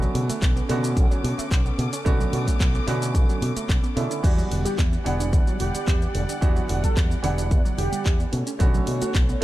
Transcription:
Already playing: D3 A3 B3 C#4 F#4 A4 D6
0.02 F#3, closed hi-hat, shaker
0.15 B2 C#3, open hi-hat
0.29 A3, muted fingered electric bass stroke, closed hi-hat, shaker
0.42 B1 B3, kick, clap, closed hi-hat, shaker
0.56 B3, closed hi-hat, shaker
0.69 B2 C#3 D3 A3 B3 C#4 F#4, open hi-hat
0.83 C#4, closed hi-hat, shaker
0.97 B1 C#3, kick, closed hi-hat, shaker
1.11 F#3, closed hi-hat, shaker
1.24 B2 C#3, open hi-hat
1.38 A3, muted fingered electric bass stroke, closed hi-hat, shaker
1.51 B1 B3, kick, clap, closed hi-hat, shaker
1.66 B3, closed hi-hat, shaker
1.78 B2 C#3, open hi-hat
1.93 C#4, closed hi-hat, shaker
2.05 B1 C#3 D3 A3 B3 C#4 F#4, kick, closed hi-hat, shaker
2.20 F#3, closed hi-hat, shaker
2.33 B2 C#3, open hi-hat
2.47 A3, muted fingered electric bass stroke, kick, closed hi-hat, shaker
2.60 B1 B3, kick, clap, closed hi-hat, shaker
2.75 B3, closed hi-hat, shaker
2.87 B2 C#3 D3 A3 B3 C#4 F#4, open hi-hat
3.02 C#4, closed hi-hat, shaker
3.15 B1 C#3, kick, closed hi-hat, shaker
3.29 F#3, closed hi-hat, shaker
3.42 B2 C#3, open hi-hat
3.56 A3, muted fingered electric bass stroke, closed hi-hat, shaker
3.69 B1 B3, kick, clap, closed hi-hat, shaker
3.84 B3, closed hi-hat, shaker
3.96 B2 C#3 D3 A3 B3 C#4 E4, open hi-hat
4.11 C#4, closed hi-hat, shaker
4.23 E2 D3 E3 G3 B3 D4 F#4 D5 F#5, kick, closed hi-hat, crash, shaker
4.38 F#3, closed hi-hat, shaker
4.51 E1 D3, open hi-hat
4.65 G3 G4, muted fingered electric bass stroke, closed hi-hat, shaker
4.78 E2 B3, kick, clap, closed hi-hat, shaker
4.92 B3, closed hi-hat, shaker
5.04 E1 D3 E3 G3 B3 D4 F#5, open hi-hat
5.20 D4, closed hi-hat, shaker
5.33 E2 D3, kick, closed hi-hat, shaker
5.47 F#3, closed hi-hat, shaker
5.60 E1 D3 G4, open hi-hat
5.75 G3 G4, muted fingered electric bass stroke, closed hi-hat, shaker
5.88 E2 B3, kick, clap, closed hi-hat, shaker
6.02 B3, closed hi-hat, shaker
6.15 E1 D3, open hi-hat
6.29 D4, closed hi-hat, shaker
6.41 E2 D3 E3 G3 B3 D4 F#4, kick, closed hi-hat, shaker
6.56 F#3, closed hi-hat, shaker
6.69 E1 D3, open hi-hat
6.83 G3 A4, muted fingered electric bass stroke, kick, closed hi-hat, shaker
6.96 E2 B3, kick, clap, closed hi-hat, shaker
7.11 B3, closed hi-hat, shaker
7.22 E1 D3 E3 G3 B3 D4 F#5, open hi-hat
7.38 D4, closed hi-hat, shaker
7.51 E2 D3, kick, closed hi-hat, shaker
7.65 F#3, closed hi-hat, shaker
7.78 E1 D3 G4, open hi-hat
7.92 G3, muted fingered electric bass stroke, closed hi-hat, shaker
8.05 E2 B3, kick, clap, closed hi-hat, shaker
8.20 B3, closed hi-hat, shaker
8.32 B2 C#3 D3 A3 C#5, open hi-hat
8.47 C#4, closed hi-hat, shaker
8.59 B1 C#3 D3 A3 B3 C#4 F#4, kick, closed hi-hat, shaker
8.74 F#3, closed hi-hat, shaker
8.87 B2 C#3, open hi-hat
9.02 A3 F#4, muted fingered electric bass stroke, closed hi-hat, shaker
9.15 B1 B3, kick, clap, closed hi-hat, shaker
9.29 B3, closed hi-hat, shaker

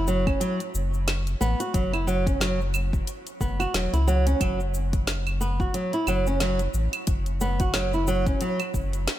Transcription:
Already playing: F#1
0.08 F#3, shaker
0.27 C#4, kick, claves, shaker
0.40 F#3, closed hi-hat, shaker
0.60 closed hi-hat, shaker
0.74 F#1, shaker
0.94 shaker
1.08 snare, closed hi-hat, claves, shaker
1.27 closed hi-hat, shaker
1.41 A1 B3, shaker
1.60 F#4, closed hi-hat, shaker
1.74 F#1 F#3, kick, closed hi-hat, shaker
1.93 E4, claves, shaker
2.07 F#3, shaker
2.27 C#4, kick, closed hi-hat, shaker
2.40 F#3, snare, closed hi-hat, shaker
2.61 shaker
2.74 claves, shaker
2.93 kick, shaker
3.07 closed hi-hat, shaker
3.27 closed hi-hat, shaker
3.41 F#1 B3, kick, shaker
3.60 F#4, claves, shaker
3.74 E1 F#3, snare, closed hi-hat, shaker
3.93 C#2 E4, closed hi-hat, shaker
4.07 F#3, shaker
4.27 C#4, closed hi-hat, shaker
4.41 F#1 F#3, kick, closed hi-hat, claves, shaker
4.60 shaker
4.74 shaker
4.93 kick, closed hi-hat, shaker
5.07 snare, closed hi-hat, shaker
5.27 claves, shaker
5.41 B3, shaker
5.60 F#4, kick, shaker
5.74 F#3, closed hi-hat, shaker
5.93 E4, closed hi-hat, shaker
6.07 F#1 F#3, claves, shaker
6.27 C#4, shaker
6.40 F#3, snare, closed hi-hat, shaker
6.59 closed hi-hat, shaker
6.74 A1, shaker
6.93 closed hi-hat, claves, shaker
7.07 F#1, kick, closed hi-hat, shaker
7.26 closed hi-hat, shaker
7.41 B3, shaker
7.60 F#4, kick, closed hi-hat, shaker
7.74 F#3, snare, closed hi-hat, claves, shaker
7.93 E4, shaker
8.07 F#3, shaker
8.27 C#4, kick, closed hi-hat, shaker
8.41 F#3, closed hi-hat, shaker
8.60 closed hi-hat, claves, shaker
8.74 F#1, kick, shaker
8.93 closed hi-hat, shaker
9.08 snare, closed hi-hat, shaker

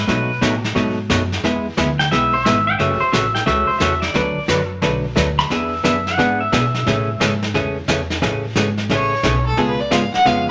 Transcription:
Already playing: B4
0.07 B2 F#3 A3 D#4 F#4, brush sweep, kick, snare
0.41 A2 B2 F#3 A3 D#4 F#4, kick, snare, hi-hat pedal
0.64 snare
0.75 G#2 B2 F#3 A3 D#4 F#4, brush sweep, kick, snare
1.10 F#2 B2 F#3 A3 D#4 F#4, kick, snare, hi-hat pedal
1.32 snare
1.44 E2 E3 G#3 B3 E4 G#4, brush sweep, kick, snare
1.77 D2 E3 G#3 B3 E4 G#4, kick, snare, hi-hat pedal
1.99 G5, snare
2.11 B1 E3 G#3 B3 E4 G#4 E5, brush sweep, kick, snare
2.33 C5
2.45 G#1 E3 G#3 B3 E4 G#4 E5, kick, snare, hi-hat pedal
2.67 G5
2.79 F#1 C#3 E3 A3 C#4 F#4 E5, brush sweep, kick, snare
3.00 C5, muted upright bass stroke
3.12 A1 C#3 E3 A3 C#4 F#4 E5, kick, snare, hi-hat pedal
3.35 G5, snare
3.46 C#2 C#3 E3 A3 C#4 F#4 E5, brush sweep, kick, snare
3.67 C5, muted upright bass stroke
3.79 E2 C#3 E3 A3 C#4 F#4 E5, kick, snare, hi-hat pedal
4.02 D5, snare
4.14 D2 D3 F#3 A3 D4 F#4 B4, brush sweep, kick, snare
4.36 muted upright bass stroke
4.48 F#2 D3 F#3 A3 D4 F#4 B4, kick, snare, hi-hat pedal
4.82 B1 D3 F#3 A3 D4 F#4 B4, brush sweep, kick, snare
5.16 D2 D3 F#3 A3 D4 F#4 B4, kick, snare, hi-hat pedal
5.39 B5, snare
5.50 E2 E3 B3 D4 G#4 E5, brush sweep, kick, snare
5.83 F#2 E3 B3 D4 G#4 E5, kick, snare, hi-hat pedal
6.07 F#5, snare
6.18 G#2 E3 B3 D4 G#4, brush sweep, kick, snare
6.41 E5
6.52 B2 E3 B3 D4 G#4, kick, snare, hi-hat pedal
6.74 snare
6.86 A2 C#3 E3 A3 C#4 G#4, brush sweep, kick, snare
7.20 G#2 C#3 E3 A3 C#4 G#4, kick, snare, hi-hat pedal
7.43 snare
7.54 E2 C#3 E3 A3 C#4 G#4, brush sweep, kick, snare
7.88 E2 C#3 E3 A3 C#4 G#4, kick, snare, hi-hat pedal
8.10 snare
8.22 A1 C#3 E3 A3 C#4 G#4, brush sweep, kick, snare
8.56 G#1 C#3 E3 A3 C#4 G#4, kick, snare, hi-hat pedal
8.78 snare
8.89 A1 C#3 E3 A3 C#4 G#4 C#5, brush sweep, kick, snare
9.23 B1 C#3 E3 A3 C#4 G#4, kick, snare, hi-hat pedal
9.46 A4
9.57 C#2 C#3 G#3 B3 F4 G#4, brush sweep, kick, snare
9.69 B4
9.80 D5
9.91 G#2 C#3 G#3 B3 F4 G#4 F5, kick, snare, hi-hat pedal
10.13 F#5, muted upright bass stroke, snare
10.25 F2 C#3 G#3 B3 F4 G#4 F5, brush sweep, kick, snare

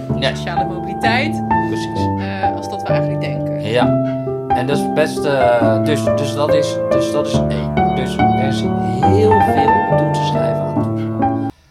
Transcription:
Already playing: C3 A3 D5 E5 F5
0.09 D2
0.57 E3 G5
1.03 A2 G5
1.51 E3 A5
1.96 G2
2.43 D4 G5
2.89 D3 D5
3.36 D4
3.81 C3 E5
4.27 G4
4.50 G5
4.71 G3
5.17 G4
5.41 F5
5.62 A2 E5
6.04 E4 D5
6.48 E3 C5
6.91 E4 D5
7.34 D2
7.77 F#3 F#5
8.19 A2 F#5
8.64 F#3
9.03 G2 G5
9.31 A5
9.40 G5
9.47 A#3 F5
9.58 G5
9.68 A5
9.90 D3 D5
10.33 A#3 E5
10.76 A2
11.19 C#4 G5

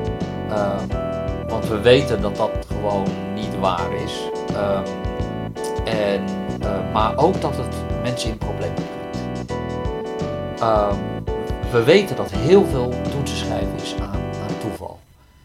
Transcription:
Already playing: A1 E2 F#3 A3 B3 D4 F#4
0.05 kick, closed hi-hat
0.20 F#1, snare, closed hi-hat
0.57 B1, closed hi-hat
0.78 closed hi-hat
0.90 E1 E3 G3 B3 D4 F#4 E5 E6, kick, closed hi-hat
1.12 closed hi-hat
1.28 D5 D6, kick, closed hi-hat
1.48 E3 G3 B3 D4 F#4, closed hi-hat
1.62 snare, closed hi-hat
1.84 closed hi-hat
1.99 D5 D6, closed hi-hat
2.19 G1, kick, closed hi-hat
2.35 snare, closed hi-hat
2.55 kick
2.70 G1 E3 G3 B3 D4 F#4, kick, closed hi-hat
2.90 closed hi-hat
3.06 snare, closed hi-hat
3.42 B1, closed hi-hat
3.64 closed hi-hat
3.77 E1 E2 F#3 A3 B3 D4 F#4 B4 B5, closed hi-hat
3.98 closed hi-hat
4.14 A4 A5, closed hi-hat
4.32 E2 F#3 A3 B3 D4 F#4, closed hi-hat
4.48 F#1 D5 D6, snare, closed hi-hat
4.84 B4 B5, closed hi-hat
5.04 kick, closed hi-hat
5.19 A1, kick, closed hi-hat
5.55 E2 F#3 A3 B3 D4 F#4 A4 A5, closed hi-hat
5.76 kick, closed hi-hat
5.92 snare, closed hi-hat
6.28 closed hi-hat
6.49 B1, closed hi-hat
6.60 E1 E3 G3 B3 D4 F#4 E5, kick, closed hi-hat
6.64 E6
6.99 D5 D6, kick, closed hi-hat
7.20 E3 G3 B3 D4 F#4, closed hi-hat
7.33 snare, closed hi-hat
7.71 D5 D6, closed hi-hat
7.90 G1, kick, closed hi-hat
8.07 closed hi-hat
8.25 kick, closed hi-hat
8.41 G1 E3 G3 B3 D4 F#4, kick, closed hi-hat
8.61 closed hi-hat
8.77 snare, closed hi-hat
9.13 B1, closed hi-hat
9.35 closed hi-hat
9.48 E1 E2 F#3 A3 B3 D4 F#4 B4 B5, closed hi-hat
9.69 closed hi-hat
9.85 A4 A5, kick, closed hi-hat
10.04 E2 F#3 A3 B3 D4 F#4, closed hi-hat
10.19 F#1 D5 D6, snare, closed hi-hat
10.55 B4 B5, closed hi-hat
10.76 kick, closed hi-hat
10.91 A1, kick, closed hi-hat
11.27 E2 F#3 A3 B3 D4 F#4 A4 A5, kick, closed hi-hat
11.47 kick, closed hi-hat
11.63 kick, crash
12.32 E1 E3 G3 B3 D4 E4 F#4, kick, closed hi-hat
12.36 E5
12.55 closed hi-hat
12.71 D4 D5, kick, closed hi-hat
12.91 E3 G3 B3 D4 F#4, closed hi-hat
13.05 snare, closed hi-hat
13.27 closed hi-hat
13.42 D4 D5, closed hi-hat
13.62 G1, kick, closed hi-hat
13.78 snare, closed hi-hat
13.97 kick, closed hi-hat
14.13 G1 E3 G3 B3 D4 F#4, kick, closed hi-hat
14.33 closed hi-hat
14.49 snare, closed hi-hat

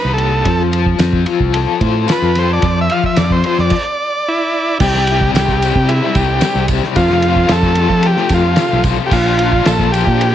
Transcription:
Already playing: A#3 D#4 G4 B4 D#5
0.05 C2
0.14 G4 A4
0.18 ride
0.45 F2 F3, kick, ride
0.72 F4, ride
0.86 kick
0.99 F2 C4, snare, ride, tambourine
1.13 kick
1.26 F4, ride
1.40 C2, kick
1.53 A4, ride
1.81 A2 C5, kick, ride
2.08 F4, snare, ride, tambourine
2.12 B4
2.22 F2
2.35 A4 C5, snare, ride
2.53 D5
2.62 F2 F3, kick, ride
2.81 E5
2.90 F4 F5, ride
3.04 E5, kick
3.16 F2 C4 D5, snare, ride, tambourine
3.31 C5, kick
3.44 F4 C5, ride
3.58 F2 D5, snare
3.70 kick, crash
4.28 E4
4.80 C2 C3 G3 C4 E4 G4, kick, crash, tambourine
4.95 snare
5.07 C3 G3 C4, ride
5.11 E4
5.21 C4 E4, kick
5.25 G3
5.34 C2 C3 G3 C4 G4, snare, ride, tambourine
5.38 E4
5.49 kick, snare
5.62 C3 G3 C4 E4, ride, tambourine
5.75 C3 G3 C4 E4, kick
5.89 E4, ride
6.03 G3 C4 E4
6.15 C2 G4, kick, ride, tambourine
6.29 C4 E4
6.33 G3
6.41 C3 G3, snare, ride, tambourine
6.45 C4 E4
6.55 C2
6.68 C3 G3 C4, kick, ride, tambourine
6.73 E4
6.84 G3 C4 E4, snare
6.96 F2 C3 F3 A3 C4 F4, kick, ride, tambourine
7.10 snare
7.22 F3 A3 C4, ride
7.27 F4
7.36 F3 A3 C4 F4, kick
7.49 F2 C3 F3 A3 C4 F4 A4, snare, ride, tambourine
7.63 kick
7.75 F3 A3 C4, ride
7.80 F4
7.89 F3 A3 C4 F4, kick
8.03 G4, ride
8.15 A3 C4 F4, snare
8.19 F3
8.29 F2, kick, snare, ride, tambourine
8.34 F4
8.44 F3 A3 C4 F4
8.56 F2 C3 F3 A3 C4 F4, snare, ride, tambourine
8.73 B1
8.83 F3 A3 C4 F4, kick, ride, tambourine
8.98 F3 A3 C4 F4
9.06 G4
9.11 A#1 A#2 F3 A#3 D4 F4, kick, tambourine, crash
9.39 F3 A#3 D4 F4, ride
9.52 A#3 D4 F4, kick
9.65 A#1 A#2 F3 A#3 D4 F4 A4, snare, ride, tambourine
9.80 kick
9.92 F3 A#3 D4 F4 G4, ride, tambourine
10.07 A#2 A#3 D4 F4, kick
10.21 ride

